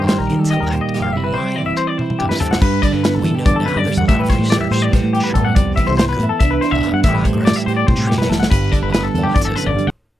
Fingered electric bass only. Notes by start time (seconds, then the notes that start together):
Already playing: G2
0.20 A#1
0.30 D#3
0.62 D#2
2.62 G2
2.93 G2
3.24 E3
3.46 G2
3.76 G2
3.97 E2
4.09 A2
4.39 A2
4.71 A2
4.93 A2
5.03 A2
5.36 A2
5.56 C2
5.88 C2
6.19 A2
6.41 C2
6.72 C2
6.93 G2
7.04 A1
7.35 A2
7.67 A2
7.88 A2
7.97 A2
8.30 A1
8.52 G1
8.82 G1
9.14 E2
9.36 G1
9.67 G1